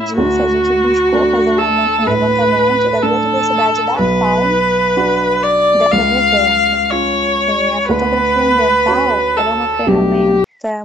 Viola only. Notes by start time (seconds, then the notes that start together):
Already playing: E4
0.17 F#4
1.58 A4
2.07 B4
3.03 A4
3.99 B4
5.43 D5
5.92 F5
6.90 C#5
7.89 B4
9.37 A4
9.88 G4